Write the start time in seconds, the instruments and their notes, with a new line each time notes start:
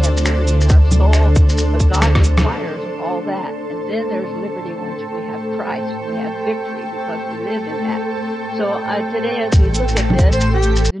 Already playing: detuned saw bass D2, ambient pad D4 A4 C5 D5
0.04 cabasa
0.17 shaker
0.26 finger snap, shaker
0.47 cabasa
0.61 shaker
0.69 kick, shaker
0.91 low bongo, cabasa
1.13 finger snap, shaker
1.36 kick, cabasa
1.49 shaker
1.58 shaker
1.80 kick, cabasa
1.94 shaker
2.02 finger snap, cross-stick, shaker
2.15 kick, cross-stick
2.24 cabasa
2.38 cross-stick, low bongo, shaker
2.47 ambient pad A3
3.94 ambient pad G5
9.52 detuned saw bass A1, kick, shaker
9.74 cabasa
9.80 ambient pad C5
9.88 shaker
9.97 finger snap, shaker
10.10 low bongo
10.19 kick, cabasa
10.32 digital synth lead C5, shaker
10.40 digital synth lead C5, shaker
10.54 digital synth lead G4
10.63 cabasa
10.76 shaker
10.85 shaker